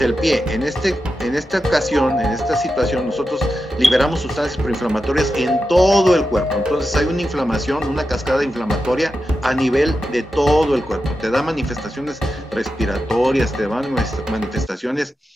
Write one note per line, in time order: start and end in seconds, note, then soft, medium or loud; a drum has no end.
0.02 0.18 A#4 medium
0.02 djembe tone loud
0.02 djembe tone medium
0.02 shekere soft
0.18 0.31 C5 medium
0.18 cowbell soft
0.18 djembe slap soft
0.18 djembe tone medium
0.32 0.87 C5 medium
0.32 bombo rim medium
0.32 djembe slap medium
0.32 high conga medium
0.32 shekere soft
0.46 bombo low medium
0.46 djembe slap medium
0.46 low conga medium
0.46 djembe bass medium
0.61 cowbell soft
0.76 bombo rim medium
0.76 high conga soft
0.76 djembe tone medium
0.76 shekere medium
0.90 cowbell soft
0.90 djembe tone medium
1.05 bombo low medium
1.05 djembe slap medium
1.05 low conga medium
1.05 djembe bass medium
1.20 bombo rim medium
1.20 cowbell soft
1.20 djembe slap medium
1.20 high conga medium
1.20 djembe bass soft
1.36 bombo rim soft
1.36 djembe slap soft
1.36 high conga soft
1.50 bombo rim soft
1.50 cowbell soft
1.50 djembe slap medium
1.50 shekere soft
1.64 1.78 A#4 medium
1.64 bombo rim medium
1.64 bombo low medium
1.64 cowbell medium
1.64 djembe slap medium
1.64 low conga medium
1.64 djembe bass medium
1.64 shekere medium
1.79 1.92 C5 medium
1.79 bombo rim soft
1.79 high conga soft
1.79 djembe tone medium
1.93 2.03 G#5 medium
1.93 1.95 A#5 medium
1.93 bombo rim soft
1.93 cowbell soft
1.93 djembe slap soft
1.93 djembe tone medium
2.09 2.25 F5 medium
2.09 bombo rim medium
2.09 high conga medium
2.24 2.38 G#5 medium
2.24 bombo low medium
2.24 cowbell soft
2.24 djembe slap medium
2.24 low conga medium
2.24 djembe bass medium
2.39 2.51 F5 medium
2.39 cowbell soft
2.39 high conga soft
2.39 djembe tone medium
2.53 2.68 F5 medium
2.53 bombo rim medium
2.53 high conga soft
2.53 shekere medium
2.68 2.83 D#5 medium
2.68 bombo rim soft
2.68 cowbell soft
2.68 high conga soft
2.68 djembe tone medium
2.82 3.07 C5 medium
2.82 bombo low medium
2.82 djembe slap medium
2.82 djembe tone medium
2.82 low conga medium
2.82 djembe bass medium
2.82 shekere soft
2.97 bombo rim medium
2.97 cowbell soft
2.97 djembe slap soft
2.97 high conga medium
3.09 3.27 A#4 medium
3.09 3.12 C5 medium
3.09 bombo rim soft
3.13 high conga soft
3.13 shekere soft
3.27 3.41 C5 medium
3.27 cowbell soft
3.41 3.97 A#4 medium
3.41 bombo rim medium
3.41 bombo low medium
3.41 cowbell medium
3.41 djembe slap medium
3.41 low conga medium
3.41 djembe bass medium
3.41 shekere medium
3.56 bombo rim soft
3.56 high conga soft
3.70 bombo rim soft
3.70 cowbell soft
3.70 djembe slap soft
3.70 djembe tone loud
3.85 bombo rim medium
3.85 djembe slap medium
3.85 high conga medium
4.00 bombo low medium
4.00 djembe slap medium
4.00 low conga medium
4.00 djembe bass medium
4.15 cowbell soft
4.15 djembe tone loud
4.15 high conga soft
4.29 bombo rim loud
4.29 djembe slap medium
4.29 high conga soft
4.29 shekere medium
4.44 bombo rim soft
4.44 cowbell medium
4.44 djembe slap medium
4.44 high conga soft
4.44 djembe tone medium
4.58 bombo low medium
4.58 djembe tone loud
4.58 low conga medium
4.58 shekere soft
4.73 bombo rim medium
4.73 cowbell soft
4.73 djembe slap medium
4.73 djembe slap soft
4.73 high conga medium
4.88 bombo rim soft
4.88 djembe slap medium
4.88 high conga soft
5.04 cowbell soft
5.04 djembe tone medium
5.18 5.23 G#4 medium
5.18 bombo rim medium
5.18 bombo low medium
5.18 cowbell medium
5.18 djembe slap medium
5.18 low conga medium
5.18 djembe bass medium
5.18 shekere medium
5.29 5.33 C5 medium
5.33 5.48 A#4 medium
5.33 bombo rim soft
5.33 djembe slap medium
5.33 high conga soft
5.33 djembe tone medium
5.47 5.78 F5 loud
5.47 bombo rim soft
5.47 cowbell soft
5.47 djembe slap soft
5.61 bombo rim medium
5.61 high conga medium
5.76 5.83 D#5 medium
5.76 bombo low loud
5.76 cowbell soft
5.76 djembe slap medium
5.76 low conga medium
5.76 djembe bass medium
5.90 6.06 F5 medium
5.90 cowbell soft
5.90 djembe slap medium
5.90 high conga soft
6.06 6.35 D#5 medium
6.06 bombo rim loud
6.06 djembe slap medium
6.06 high conga soft
6.06 shekere medium
6.21 bombo rim soft
6.21 djembe tone medium
6.21 high conga soft
6.22 djembe tone medium
6.35 6.45 D#5 medium
6.35 bombo low medium
6.35 djembe slap medium
6.35 low conga medium
6.35 djembe bass medium
6.35 shekere soft
6.46 6.50 D#5 medium
6.46 bombo rim medium
6.51 6.65 C5 medium
6.51 cowbell soft
6.51 djembe slap medium
6.51 djembe slap soft
6.51 high conga medium
6.65 6.93 A#4 medium
6.65 bombo rim soft
6.65 djembe slap medium
6.65 high conga soft
6.65 shekere soft
6.80 cowbell soft
6.80 djembe tone medium
6.94 8.37 G#4 medium
6.94 bombo rim medium
6.94 bombo low medium
6.94 cowbell medium
6.94 djembe slap medium
6.94 djembe tone loud
6.94 low conga medium
6.94 djembe bass medium
6.94 shekere medium
7.09 djembe slap soft
7.09 high conga soft
7.09 djembe tone medium
7.23 bombo rim soft
7.23 cowbell soft
7.23 djembe tone loud
7.38 bombo rim medium
7.38 high conga medium
7.38 shekere soft
7.52 bombo low medium
7.52 cowbell soft
7.52 djembe slap medium
7.52 djembe tone loud
7.52 low conga medium
7.52 djembe bass medium
7.68 cowbell soft
7.82 bombo rim loud
7.82 djembe tone loud
7.82 high conga soft
7.82 shekere medium
7.96 bombo rim soft
7.96 cowbell soft
7.96 djembe tone loud
7.96 low conga soft
7.99 djembe tone medium
8.11 bombo rim soft
8.11 bombo low medium
8.11 djembe slap medium
8.11 low conga soft
8.11 djembe bass medium
8.26 bombo rim medium
8.26 cowbell soft
8.26 djembe slap loud
8.26 djembe slap soft
8.26 low conga medium
8.41 high conga medium
8.55 cowbell soft
8.55 high conga medium
8.55 shekere soft
8.70 bombo rim loud
8.70 bombo low loud
8.70 cowbell medium
8.70 djembe slap medium
8.70 djembe tone loud
8.70 low conga medium
8.70 djembe bass medium
8.70 shekere medium
8.85 bombo rim soft
8.85 djembe slap medium
8.85 djembe tone medium
8.85 high conga soft
9.00 bombo rim soft
9.00 cowbell medium
9.00 djembe slap soft
9.14 bombo rim medium
9.14 high conga medium
9.14 djembe tone medium
9.29 bombo low loud
9.29 djembe slap medium
9.29 djembe tone loud
9.29 djembe bass medium
9.29 low conga medium
9.44 cowbell medium
9.44 djembe slap medium
9.44 high conga soft
9.58 bombo rim loud
9.58 high conga soft
9.58 shekere medium
9.72 cowbell medium
9.72 high conga soft
9.72 djembe tone medium
9.87 bombo low loud
9.87 djembe slap medium
9.87 djembe tone loud
9.87 low conga medium
9.87 djembe bass medium
9.87 shekere soft
10.02 bombo rim medium
10.02 cowbell medium
10.02 djembe slap medium
10.02 djembe slap soft
10.02 high conga medium
10.18 bombo rim soft
10.18 shekere soft
10.33 cowbell soft
10.33 djembe tone medium
10.46 bombo rim loud
10.46 bombo low loud
10.46 cowbell medium
10.46 djembe slap medium
10.46 djembe tone loud
10.46 low conga medium
10.46 djembe bass medium
10.46 shekere medium
10.61 bombo rim soft
10.61 djembe slap medium
10.61 high conga soft
10.61 djembe tone medium
10.76 bombo rim soft
10.76 cowbell soft
10.76 djembe slap soft
10.90 bombo rim medium
10.90 high conga medium
10.90 djembe tone medium
11.04 bombo low loud
11.04 cowbell medium
11.04 djembe slap medium
11.04 low conga medium
11.04 djembe bass medium
11.19 cowbell soft
11.19 high conga soft
11.34 bombo rim loud
11.34 high conga soft
11.34 shekere medium
11.48 bombo rim soft
11.48 high conga soft
11.48 djembe tone medium
11.62 bombo low medium
11.62 djembe slap medium
11.62 low conga medium
11.62 djembe bass medium
11.62 shekere soft
11.77 bombo rim medium
11.77 cowbell medium
11.77 djembe slap soft
11.77 high conga medium
11.92 bombo rim soft
11.92 high conga soft
11.92 shekere soft
12.07 cowbell soft
12.21 bombo rim medium
12.21 bombo low medium
12.21 cowbell medium
12.21 djembe slap medium
12.21 djembe tone loud
12.21 low conga medium
12.21 djembe bass medium
12.21 shekere medium
12.36 bombo rim soft
12.36 high conga soft
12.36 djembe tone medium
12.51 bombo rim soft
12.51 cowbell soft
12.51 djembe slap soft
12.66 bombo rim medium
12.66 djembe slap medium
12.66 high conga medium
12.81 bombo low medium
12.81 cowbell medium
12.81 djembe slap medium
12.81 low conga medium
12.81 djembe bass medium
12.95 cowbell medium
12.95 high conga soft
12.95 djembe tone loud
13.10 bombo rim loud
13.10 high conga soft
13.10 shekere medium
13.25 bombo rim soft
13.25 cowbell medium
13.25 djembe tone medium
13.25 high conga soft
13.39 bombo low loud
13.39 djembe slap medium
13.39 low conga medium
13.39 djembe bass medium
13.39 shekere soft
13.54 bombo rim medium
13.54 cowbell medium
13.54 djembe slap soft
13.54 high conga medium
13.69 bombo rim soft
13.69 high conga soft
13.69 shekere soft
13.83 cowbell medium
13.97 bombo rim loud
13.97 bombo low loud
13.97 cowbell medium
13.97 djembe slap medium
13.97 low conga medium
13.97 djembe bass medium
13.97 shekere medium
14.13 bombo rim soft
14.13 high conga soft
14.13 djembe tone loud
14.27 cowbell medium
14.27 djembe slap medium
14.42 bombo rim medium
14.42 djembe slap medium
14.42 high conga medium
14.44 djembe slap soft
14.56 bombo low loud
14.56 cowbell medium
14.56 djembe tone medium
14.56 low conga medium
14.56 djembe bass medium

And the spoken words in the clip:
el pie. En, este, en esta ocasión, en esta situación, nosotros liberamos sustancias proinflamatorias en todo el cuerpo. Entonces hay una inflamación, una cascada inflamatoria a nivel de todo el cuerpo. Te da manifestaciones respiratorias, te da manifestaciones